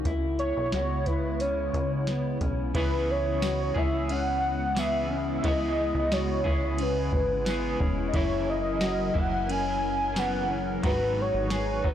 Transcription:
0.05 analog synth bass C#2, analog synth pad C#3 G#3 B3 E4, clean electric guitar E4, kick, closed hi-hat
0.39 soft synth lead C#5, closed hi-hat
0.57 analog synth bass B1
0.72 analog synth bass C#2, clean electric guitar F#4, snare, closed hi-hat
1.06 clean electric guitar E4, soft synth lead B4, kick, closed hi-hat
1.40 clean electric guitar C#4, soft synth lead C#5, closed hi-hat
1.74 analog synth bass C#2, kick, closed hi-hat
2.07 clean electric guitar B3, snare, closed hi-hat
2.41 analog synth bass B1, clean electric guitar C#4, kick, closed hi-hat
2.74 analog synth bass C#2, clean electric guitar C#3 E3 B3 C#4 E4 G#4, analog synth pad C#3 G#3 B3 E4, soft synth lead B4, kick, ride
3.11 soft synth lead C#5
3.42 clean electric guitar F#4, snare, ride, tambourine
3.74 analog synth bass C#2, clean electric guitar C#4 E4 G#4, soft synth lead E5, kick
3.79 clean electric guitar B3
4.09 clean electric guitar C#4, soft synth lead F#5, ride
4.75 clean electric guitar E3 B3 C#4, soft synth lead E5, snare, ride, tambourine
4.80 clean electric guitar G#4
5.10 clean electric guitar C#4
5.38 soft synth lead E5
5.43 analog synth bass C#2, clean electric guitar C#3 E3 B3 C#4 E4 G#4, soft synth lead D#5, kick, ride
5.95 analog synth bass C#2
6.12 clean electric guitar F#4, soft synth lead C#5, snare, ride, tambourine
6.44 analog synth bass C#2, clean electric guitar C#4 E4 G#4, kick
6.49 clean electric guitar B3
6.78 clean electric guitar C#4, soft synth lead B4, ride
7.12 analog synth bass G#1, kick
7.45 clean electric guitar E3 B3 C#4, snare, ride, tambourine
7.50 clean electric guitar G#4
7.80 analog synth bass E1, clean electric guitar C#4, kick
8.08 soft synth lead D#5
8.13 analog synth bass F#1, clean electric guitar F#2 C#3 E3 A#3 E4, analog synth pad F#3 C#4 A#4, soft synth lead C#5, kick, ride
8.50 soft synth lead D#5
8.81 clean electric guitar F#4, snare, ride, tambourine
9.14 analog synth bass F#1, clean electric guitar A#3 E4, kick
9.18 clean electric guitar E3, soft synth lead F#5
9.49 clean electric guitar C#4, soft synth lead G#5, ride
10.14 clean electric guitar C#3 E3 A#3 B3, snare, ride, tambourine
10.19 clean electric guitar E4, soft synth lead F#5
10.50 clean electric guitar C#4
10.83 analog synth bass G#1, clean electric guitar G#2 D#3 F#3 B3 D#4 F#4, analog synth pad G#3 D#4 F#4 B4, soft synth lead B4, kick, ride
11.21 soft synth lead C#5
11.34 analog synth bass G#1
11.50 clean electric guitar G#4, snare, ride, tambourine
11.83 analog synth bass G#1, clean electric guitar B3 D#4 F#4, kick
11.87 clean electric guitar F#3, soft synth lead B4

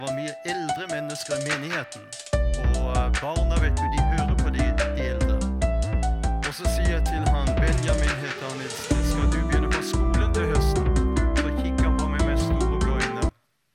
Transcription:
0.07 grand piano E5, closed hi-hat
0.28 closed hi-hat
0.48 grand piano G5, closed hi-hat
0.69 grand piano F#5, closed hi-hat
0.89 grand piano E5, closed hi-hat
1.10 closed hi-hat
1.15 closed hi-hat
1.20 closed hi-hat
1.25 closed hi-hat
1.31 grand piano D5, closed hi-hat, open hi-hat
1.36 closed hi-hat
1.41 closed hi-hat
1.46 closed hi-hat
1.51 clap, closed hi-hat
1.72 clap
1.92 closed hi-hat
2.13 closed hi-hat, open hi-hat
2.19 closed hi-hat
2.26 closed hi-hat
2.33 808-style bass E1, grand piano D5, kick, closed hi-hat
2.54 808-style bass G1, closed hi-hat
2.64 808-style bass B1, kick
2.74 grand piano E5, closed hi-hat
2.95 808-style bass B1, grand piano F#5, kick, closed hi-hat
3.15 clap, closed hi-hat
3.36 808-style bass E1, grand piano E5, kick, closed hi-hat
3.56 808-style bass E2, kick, closed hi-hat
3.77 grand piano A5, closed hi-hat
3.87 808-style bass G1
3.97 808-style bass C2, synth pluck D3, grand piano G5, kick, closed hi-hat
4.18 808-style bass C2, synth pluck G3, grand piano F#5, closed hi-hat
4.28 808-style bass C2, kick
4.39 808-style bass C2, synth pluck C4, closed hi-hat
4.59 808-style bass C2, synth pluck D4, grand piano E5, kick, closed hi-hat
4.80 grand piano D5, synth pluck D5, clap, closed hi-hat
5.00 grand piano C5
5.21 808-style bass C2, synth pluck C4, grand piano C5, kick, closed hi-hat
5.41 synth pluck G3, closed hi-hat
5.62 808-style bass A1, grand piano E5, kick, closed hi-hat, riser
5.82 808-style bass A2, closed hi-hat
5.93 808-style bass A1, kick
6.03 grand piano F#5, closed hi-hat
6.23 808-style bass A1, grand piano G5, kick, closed hi-hat
6.44 clap, closed hi-hat
6.65 808-style bass A1, grand piano E5, kick, closed hi-hat
6.85 808-style bass A1, kick, closed hi-hat
7.06 grand piano G5, closed hi-hat
7.16 808-style bass A2
7.26 808-style bass B1, grand piano F#5, kick, closed hi-hat
7.47 808-style bass B1, grand piano E5, closed hi-hat
7.57 808-style bass B2, kick
7.67 808-style bass B2, closed hi-hat
7.72 closed hi-hat
7.78 closed hi-hat
7.83 closed hi-hat
7.88 808-style bass B1, grand piano D5, kick, closed hi-hat, open hi-hat
7.93 closed hi-hat
7.98 closed hi-hat
8.03 closed hi-hat
8.08 clap, closed hi-hat
8.29 clap
8.50 closed hi-hat
8.70 closed hi-hat, open hi-hat
8.77 closed hi-hat
8.84 closed hi-hat
8.90 808-style bass E1, synth pluck E3, glass harmonica G3 E5 D6, grand piano D4, kick, closed hi-hat, crash
9.11 808-style bass G1, synth pluck G3, closed hi-hat
9.22 808-style bass B1, kick
9.32 synth pluck B3, grand piano E4, closed hi-hat
9.52 808-style bass B1, synth pluck D4, grand piano F#4, kick, closed hi-hat
9.73 synth pluck E4, clap, closed hi-hat
9.93 808-style bass E1, grand piano E4, kick, closed hi-hat
10.14 808-style bass E2, synth pluck B3, kick, closed hi-hat
10.34 synth pluck G3, grand piano A4, closed hi-hat
10.45 808-style bass G1
10.55 808-style bass C2, synth pluck D3, glass harmonica G3 D5 C6, grand piano G4, kick, closed hi-hat
10.75 808-style bass C2, synth pluck G3, grand piano F#4, closed hi-hat
10.86 808-style bass C2, kick
10.96 808-style bass C2, synth pluck C4, closed hi-hat
11.16 808-style bass C2, synth pluck D4, grand piano E4, kick, closed hi-hat
11.37 grand piano D4, synth pluck D5, clap, closed hi-hat
11.57 grand piano C4
11.78 808-style bass C2, synth pluck C4, grand piano C4, kick, closed hi-hat
11.99 synth pluck G3, closed hi-hat
12.19 808-style bass A1, synth pluck A2, grand piano E4, glass harmonica A4 G5, kick, closed hi-hat
12.40 808-style bass A2, synth pluck E3, closed hi-hat
12.50 808-style bass A1, kick
12.60 synth pluck G3, grand piano F#4, closed hi-hat
12.81 808-style bass A1, synth pluck A3, grand piano G4, kick, closed hi-hat
13.02 synth pluck C4, clap, closed hi-hat
13.22 808-style bass A1, grand piano E4, kick, closed hi-hat

